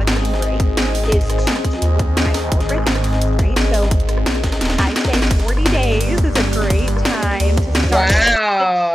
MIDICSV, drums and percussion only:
0, 0, Header, 1, 2, 480
1, 0, Start_track
1, 0, Tempo, 348837
1, 1544, Time_signature, 4, 2, 24, 8
1, 11502, End_track
2, 0, Start_track
2, 0, Title_t, "Drums"
2, 102, Note_on_c, 9, 38, 123
2, 102, Note_on_c, 9, 42, 93
2, 103, Note_off_c, 9, 38, 0
2, 103, Note_off_c, 9, 42, 0
2, 103, Note_on_c, 9, 38, 125
2, 103, Note_on_c, 9, 42, 94
2, 223, Note_off_c, 9, 42, 0
2, 223, Note_on_c, 9, 37, 46
2, 223, Note_on_c, 9, 42, 35
2, 240, Note_off_c, 9, 38, 0
2, 343, Note_off_c, 9, 42, 0
2, 343, Note_on_c, 9, 42, 67
2, 343, Note_on_c, 9, 46, 84
2, 361, Note_off_c, 9, 37, 0
2, 464, Note_on_c, 9, 38, 55
2, 481, Note_off_c, 9, 42, 0
2, 481, Note_off_c, 9, 46, 0
2, 583, Note_on_c, 9, 42, 92
2, 601, Note_off_c, 9, 38, 0
2, 721, Note_off_c, 9, 42, 0
2, 823, Note_on_c, 9, 36, 107
2, 823, Note_on_c, 9, 42, 66
2, 824, Note_off_c, 9, 42, 0
2, 824, Note_on_c, 9, 42, 70
2, 960, Note_off_c, 9, 36, 0
2, 962, Note_off_c, 9, 42, 0
2, 1063, Note_on_c, 9, 38, 120
2, 1063, Note_on_c, 9, 42, 89
2, 1201, Note_off_c, 9, 38, 0
2, 1201, Note_off_c, 9, 42, 0
2, 1304, Note_on_c, 9, 42, 69
2, 1304, Note_on_c, 9, 46, 82
2, 1425, Note_on_c, 9, 38, 58
2, 1441, Note_off_c, 9, 46, 0
2, 1442, Note_off_c, 9, 42, 0
2, 1543, Note_on_c, 9, 36, 118
2, 1544, Note_on_c, 9, 42, 100
2, 1545, Note_off_c, 9, 42, 0
2, 1545, Note_on_c, 9, 42, 89
2, 1562, Note_off_c, 9, 38, 0
2, 1665, Note_off_c, 9, 42, 0
2, 1665, Note_on_c, 9, 42, 38
2, 1681, Note_off_c, 9, 36, 0
2, 1784, Note_off_c, 9, 42, 0
2, 1784, Note_on_c, 9, 37, 33
2, 1784, Note_on_c, 9, 42, 66
2, 1905, Note_off_c, 9, 37, 0
2, 1905, Note_on_c, 9, 37, 34
2, 1922, Note_off_c, 9, 42, 0
2, 2024, Note_on_c, 9, 38, 124
2, 2024, Note_on_c, 9, 42, 89
2, 2025, Note_off_c, 9, 38, 0
2, 2025, Note_off_c, 9, 42, 0
2, 2025, Note_on_c, 9, 38, 118
2, 2025, Note_on_c, 9, 42, 91
2, 2042, Note_off_c, 9, 37, 0
2, 2145, Note_off_c, 9, 42, 0
2, 2145, Note_on_c, 9, 37, 46
2, 2145, Note_on_c, 9, 42, 38
2, 2163, Note_off_c, 9, 38, 0
2, 2264, Note_off_c, 9, 42, 0
2, 2264, Note_on_c, 9, 36, 61
2, 2264, Note_on_c, 9, 42, 66
2, 2265, Note_off_c, 9, 42, 0
2, 2265, Note_on_c, 9, 42, 71
2, 2283, Note_off_c, 9, 37, 0
2, 2384, Note_on_c, 9, 38, 49
2, 2401, Note_off_c, 9, 36, 0
2, 2403, Note_off_c, 9, 42, 0
2, 2504, Note_on_c, 9, 42, 88
2, 2505, Note_off_c, 9, 42, 0
2, 2505, Note_on_c, 9, 42, 97
2, 2522, Note_off_c, 9, 38, 0
2, 2642, Note_off_c, 9, 42, 0
2, 2744, Note_on_c, 9, 36, 104
2, 2745, Note_on_c, 9, 42, 70
2, 2881, Note_off_c, 9, 36, 0
2, 2882, Note_off_c, 9, 42, 0
2, 2984, Note_on_c, 9, 42, 63
2, 2985, Note_off_c, 9, 42, 0
2, 2985, Note_on_c, 9, 38, 119
2, 2985, Note_on_c, 9, 42, 95
2, 3104, Note_on_c, 9, 36, 60
2, 3122, Note_off_c, 9, 38, 0
2, 3122, Note_off_c, 9, 42, 0
2, 3224, Note_on_c, 9, 38, 106
2, 3224, Note_on_c, 9, 42, 80
2, 3224, Note_on_c, 9, 46, 84
2, 3241, Note_off_c, 9, 36, 0
2, 3362, Note_off_c, 9, 38, 0
2, 3362, Note_off_c, 9, 42, 0
2, 3362, Note_off_c, 9, 46, 0
2, 3463, Note_on_c, 9, 42, 101
2, 3464, Note_off_c, 9, 42, 0
2, 3464, Note_on_c, 9, 36, 114
2, 3464, Note_on_c, 9, 42, 90
2, 3584, Note_off_c, 9, 42, 0
2, 3584, Note_on_c, 9, 38, 55
2, 3584, Note_on_c, 9, 42, 39
2, 3602, Note_off_c, 9, 36, 0
2, 3704, Note_off_c, 9, 42, 0
2, 3704, Note_on_c, 9, 37, 33
2, 3704, Note_on_c, 9, 42, 70
2, 3705, Note_off_c, 9, 42, 0
2, 3705, Note_on_c, 9, 42, 69
2, 3722, Note_off_c, 9, 38, 0
2, 3824, Note_off_c, 9, 37, 0
2, 3824, Note_on_c, 9, 37, 34
2, 3843, Note_off_c, 9, 42, 0
2, 3943, Note_on_c, 9, 38, 115
2, 3943, Note_on_c, 9, 42, 99
2, 3945, Note_off_c, 9, 38, 0
2, 3945, Note_off_c, 9, 42, 0
2, 3945, Note_on_c, 9, 38, 120
2, 3945, Note_on_c, 9, 42, 95
2, 3962, Note_off_c, 9, 37, 0
2, 4064, Note_off_c, 9, 42, 0
2, 4064, Note_on_c, 9, 37, 47
2, 4064, Note_on_c, 9, 42, 38
2, 4082, Note_off_c, 9, 38, 0
2, 4184, Note_off_c, 9, 42, 0
2, 4184, Note_on_c, 9, 42, 69
2, 4184, Note_on_c, 9, 46, 84
2, 4202, Note_off_c, 9, 37, 0
2, 4304, Note_on_c, 9, 38, 54
2, 4321, Note_off_c, 9, 46, 0
2, 4322, Note_off_c, 9, 42, 0
2, 4424, Note_on_c, 9, 42, 99
2, 4441, Note_off_c, 9, 38, 0
2, 4562, Note_off_c, 9, 42, 0
2, 4664, Note_on_c, 9, 36, 106
2, 4664, Note_on_c, 9, 42, 69
2, 4665, Note_off_c, 9, 42, 0
2, 4665, Note_on_c, 9, 42, 72
2, 4802, Note_off_c, 9, 36, 0
2, 4802, Note_off_c, 9, 42, 0
2, 4903, Note_on_c, 9, 38, 122
2, 4903, Note_on_c, 9, 42, 89
2, 4905, Note_off_c, 9, 38, 0
2, 4905, Note_off_c, 9, 42, 0
2, 4905, Note_on_c, 9, 38, 112
2, 4905, Note_on_c, 9, 42, 99
2, 5042, Note_off_c, 9, 38, 0
2, 5042, Note_off_c, 9, 42, 0
2, 5144, Note_on_c, 9, 42, 68
2, 5144, Note_on_c, 9, 46, 84
2, 5264, Note_on_c, 9, 38, 58
2, 5282, Note_off_c, 9, 42, 0
2, 5282, Note_off_c, 9, 46, 0
2, 5383, Note_on_c, 9, 42, 101
2, 5384, Note_off_c, 9, 42, 0
2, 5384, Note_on_c, 9, 36, 119
2, 5384, Note_on_c, 9, 42, 88
2, 5401, Note_off_c, 9, 38, 0
2, 5503, Note_off_c, 9, 42, 0
2, 5503, Note_on_c, 9, 42, 39
2, 5521, Note_off_c, 9, 36, 0
2, 5624, Note_off_c, 9, 42, 0
2, 5624, Note_on_c, 9, 37, 34
2, 5624, Note_on_c, 9, 42, 71
2, 5744, Note_off_c, 9, 37, 0
2, 5744, Note_on_c, 9, 37, 35
2, 5762, Note_off_c, 9, 42, 0
2, 5864, Note_on_c, 9, 38, 121
2, 5864, Note_on_c, 9, 42, 94
2, 5882, Note_off_c, 9, 37, 0
2, 5985, Note_off_c, 9, 42, 0
2, 5985, Note_on_c, 9, 37, 48
2, 5985, Note_on_c, 9, 42, 39
2, 6002, Note_off_c, 9, 38, 0
2, 6104, Note_off_c, 9, 42, 0
2, 6104, Note_on_c, 9, 36, 59
2, 6104, Note_on_c, 9, 38, 108
2, 6104, Note_on_c, 9, 42, 82
2, 6105, Note_off_c, 9, 42, 0
2, 6105, Note_on_c, 9, 42, 72
2, 6122, Note_off_c, 9, 37, 0
2, 6224, Note_off_c, 9, 38, 0
2, 6224, Note_off_c, 9, 42, 0
2, 6224, Note_on_c, 9, 38, 107
2, 6224, Note_on_c, 9, 42, 85
2, 6241, Note_off_c, 9, 36, 0
2, 6344, Note_off_c, 9, 38, 0
2, 6344, Note_off_c, 9, 42, 0
2, 6344, Note_on_c, 9, 38, 92
2, 6344, Note_on_c, 9, 42, 70
2, 6345, Note_off_c, 9, 38, 0
2, 6345, Note_off_c, 9, 42, 0
2, 6345, Note_on_c, 9, 38, 62
2, 6345, Note_on_c, 9, 42, 102
2, 6403, Note_off_c, 9, 38, 0
2, 6403, Note_off_c, 9, 42, 0
2, 6403, Note_on_c, 9, 38, 92
2, 6403, Note_on_c, 9, 42, 70
2, 6465, Note_off_c, 9, 38, 0
2, 6465, Note_off_c, 9, 42, 0
2, 6465, Note_on_c, 9, 38, 58
2, 6465, Note_on_c, 9, 42, 83
2, 6584, Note_off_c, 9, 38, 0
2, 6584, Note_off_c, 9, 42, 0
2, 6584, Note_on_c, 9, 36, 104
2, 6584, Note_on_c, 9, 38, 78
2, 6584, Note_on_c, 9, 42, 73
2, 6705, Note_off_c, 9, 38, 0
2, 6705, Note_on_c, 9, 38, 66
2, 6721, Note_off_c, 9, 36, 0
2, 6722, Note_off_c, 9, 42, 0
2, 6824, Note_off_c, 9, 38, 0
2, 6824, Note_on_c, 9, 38, 109
2, 6824, Note_on_c, 9, 42, 81
2, 6825, Note_off_c, 9, 38, 0
2, 6825, Note_off_c, 9, 42, 0
2, 6825, Note_on_c, 9, 38, 88
2, 6825, Note_on_c, 9, 42, 98
2, 6944, Note_off_c, 9, 38, 0
2, 6944, Note_off_c, 9, 42, 0
2, 6944, Note_on_c, 9, 36, 62
2, 6944, Note_on_c, 9, 38, 110
2, 6944, Note_on_c, 9, 42, 80
2, 7064, Note_off_c, 9, 38, 0
2, 7064, Note_on_c, 9, 38, 98
2, 7064, Note_on_c, 9, 46, 78
2, 7081, Note_off_c, 9, 36, 0
2, 7081, Note_off_c, 9, 42, 0
2, 7184, Note_on_c, 9, 42, 63
2, 7185, Note_off_c, 9, 38, 0
2, 7185, Note_off_c, 9, 42, 0
2, 7185, Note_on_c, 9, 38, 90
2, 7185, Note_on_c, 9, 42, 39
2, 7202, Note_off_c, 9, 46, 0
2, 7303, Note_on_c, 9, 36, 122
2, 7304, Note_off_c, 9, 42, 0
2, 7304, Note_on_c, 9, 42, 104
2, 7304, Note_on_c, 9, 51, 81
2, 7323, Note_off_c, 9, 38, 0
2, 7423, Note_on_c, 9, 38, 54
2, 7425, Note_off_c, 9, 42, 0
2, 7425, Note_on_c, 9, 42, 40
2, 7441, Note_off_c, 9, 36, 0
2, 7442, Note_off_c, 9, 51, 0
2, 7544, Note_off_c, 9, 42, 0
2, 7544, Note_on_c, 9, 42, 70
2, 7545, Note_off_c, 9, 42, 0
2, 7545, Note_on_c, 9, 37, 35
2, 7545, Note_on_c, 9, 42, 69
2, 7545, Note_on_c, 9, 51, 55
2, 7561, Note_off_c, 9, 38, 0
2, 7665, Note_off_c, 9, 37, 0
2, 7665, Note_on_c, 9, 37, 35
2, 7683, Note_off_c, 9, 42, 0
2, 7683, Note_off_c, 9, 51, 0
2, 7784, Note_on_c, 9, 38, 120
2, 7784, Note_on_c, 9, 42, 101
2, 7784, Note_on_c, 9, 51, 78
2, 7802, Note_off_c, 9, 37, 0
2, 7905, Note_off_c, 9, 42, 0
2, 7905, Note_on_c, 9, 37, 50
2, 7905, Note_on_c, 9, 42, 40
2, 7922, Note_off_c, 9, 38, 0
2, 7922, Note_off_c, 9, 51, 0
2, 8024, Note_off_c, 9, 42, 0
2, 8024, Note_on_c, 9, 42, 70
2, 8024, Note_on_c, 9, 51, 54
2, 8025, Note_on_c, 9, 46, 80
2, 8042, Note_off_c, 9, 37, 0
2, 8145, Note_on_c, 9, 38, 53
2, 8161, Note_off_c, 9, 42, 0
2, 8161, Note_off_c, 9, 51, 0
2, 8162, Note_off_c, 9, 46, 0
2, 8264, Note_on_c, 9, 42, 101
2, 8264, Note_on_c, 9, 51, 77
2, 8282, Note_off_c, 9, 38, 0
2, 8402, Note_off_c, 9, 42, 0
2, 8402, Note_off_c, 9, 51, 0
2, 8503, Note_on_c, 9, 36, 109
2, 8505, Note_on_c, 9, 42, 71
2, 8505, Note_on_c, 9, 51, 53
2, 8641, Note_off_c, 9, 36, 0
2, 8642, Note_off_c, 9, 42, 0
2, 8642, Note_off_c, 9, 51, 0
2, 8744, Note_on_c, 9, 38, 116
2, 8744, Note_on_c, 9, 42, 97
2, 8744, Note_on_c, 9, 51, 74
2, 8882, Note_off_c, 9, 38, 0
2, 8882, Note_off_c, 9, 42, 0
2, 8882, Note_off_c, 9, 51, 0
2, 8984, Note_on_c, 9, 46, 76
2, 8984, Note_on_c, 9, 51, 53
2, 8985, Note_on_c, 9, 42, 69
2, 9104, Note_on_c, 9, 38, 59
2, 9122, Note_off_c, 9, 42, 0
2, 9122, Note_off_c, 9, 46, 0
2, 9122, Note_off_c, 9, 51, 0
2, 9223, Note_on_c, 9, 36, 127
2, 9224, Note_on_c, 9, 42, 100
2, 9224, Note_on_c, 9, 51, 78
2, 9225, Note_off_c, 9, 42, 0
2, 9225, Note_on_c, 9, 42, 89
2, 9242, Note_off_c, 9, 38, 0
2, 9344, Note_off_c, 9, 42, 0
2, 9344, Note_on_c, 9, 42, 37
2, 9361, Note_off_c, 9, 36, 0
2, 9361, Note_off_c, 9, 51, 0
2, 9464, Note_off_c, 9, 42, 0
2, 9464, Note_on_c, 9, 37, 35
2, 9464, Note_on_c, 9, 42, 67
2, 9464, Note_on_c, 9, 51, 52
2, 9465, Note_off_c, 9, 42, 0
2, 9465, Note_on_c, 9, 42, 70
2, 9584, Note_off_c, 9, 37, 0
2, 9584, Note_on_c, 9, 37, 37
2, 9602, Note_off_c, 9, 51, 0
2, 9603, Note_off_c, 9, 42, 0
2, 9704, Note_on_c, 9, 38, 127
2, 9704, Note_on_c, 9, 42, 95
2, 9704, Note_on_c, 9, 51, 73
2, 9722, Note_off_c, 9, 37, 0
2, 9823, Note_off_c, 9, 42, 0
2, 9823, Note_on_c, 9, 37, 51
2, 9823, Note_on_c, 9, 42, 38
2, 9841, Note_off_c, 9, 38, 0
2, 9841, Note_off_c, 9, 51, 0
2, 9943, Note_off_c, 9, 42, 0
2, 9943, Note_on_c, 9, 36, 66
2, 9943, Note_on_c, 9, 42, 69
2, 9943, Note_on_c, 9, 51, 52
2, 9945, Note_off_c, 9, 42, 0
2, 9945, Note_on_c, 9, 42, 70
2, 9961, Note_off_c, 9, 37, 0
2, 10065, Note_on_c, 9, 38, 49
2, 10081, Note_off_c, 9, 36, 0
2, 10081, Note_off_c, 9, 51, 0
2, 10082, Note_off_c, 9, 42, 0
2, 10182, Note_on_c, 9, 42, 96
2, 10182, Note_on_c, 9, 51, 75
2, 10185, Note_off_c, 9, 42, 0
2, 10185, Note_on_c, 9, 42, 89
2, 10202, Note_off_c, 9, 38, 0
2, 10320, Note_off_c, 9, 51, 0
2, 10322, Note_off_c, 9, 42, 0
2, 10423, Note_on_c, 9, 36, 112
2, 10423, Note_on_c, 9, 42, 69
2, 10423, Note_on_c, 9, 51, 54
2, 10425, Note_off_c, 9, 42, 0
2, 10425, Note_on_c, 9, 42, 71
2, 10560, Note_off_c, 9, 51, 0
2, 10561, Note_off_c, 9, 36, 0
2, 10563, Note_off_c, 9, 42, 0
2, 10663, Note_on_c, 9, 38, 126
2, 10663, Note_on_c, 9, 42, 94
2, 10663, Note_on_c, 9, 51, 70
2, 10666, Note_off_c, 9, 42, 0
2, 10666, Note_on_c, 9, 42, 64
2, 10783, Note_on_c, 9, 36, 66
2, 10800, Note_off_c, 9, 38, 0
2, 10800, Note_off_c, 9, 51, 0
2, 10803, Note_off_c, 9, 42, 0
2, 10903, Note_on_c, 9, 46, 76
2, 10903, Note_on_c, 9, 51, 52
2, 10905, Note_on_c, 9, 38, 107
2, 10905, Note_on_c, 9, 42, 79
2, 10921, Note_off_c, 9, 36, 0
2, 11041, Note_off_c, 9, 46, 0
2, 11041, Note_off_c, 9, 51, 0
2, 11043, Note_off_c, 9, 38, 0
2, 11043, Note_off_c, 9, 42, 0
2, 11142, Note_on_c, 9, 42, 96
2, 11142, Note_on_c, 9, 51, 77
2, 11143, Note_on_c, 9, 36, 127
2, 11145, Note_off_c, 9, 42, 0
2, 11145, Note_on_c, 9, 42, 90
2, 11263, Note_off_c, 9, 42, 0
2, 11263, Note_on_c, 9, 42, 36
2, 11264, Note_on_c, 9, 38, 54
2, 11280, Note_off_c, 9, 51, 0
2, 11281, Note_off_c, 9, 36, 0
2, 11383, Note_off_c, 9, 42, 0
2, 11383, Note_on_c, 9, 37, 36
2, 11383, Note_on_c, 9, 42, 66
2, 11383, Note_on_c, 9, 51, 51
2, 11384, Note_off_c, 9, 42, 0
2, 11384, Note_on_c, 9, 42, 69
2, 11402, Note_off_c, 9, 38, 0
2, 11502, Note_off_c, 9, 37, 0
2, 11502, Note_off_c, 9, 42, 0
2, 11502, Note_off_c, 9, 51, 0
2, 11502, End_track
0, 0, End_of_file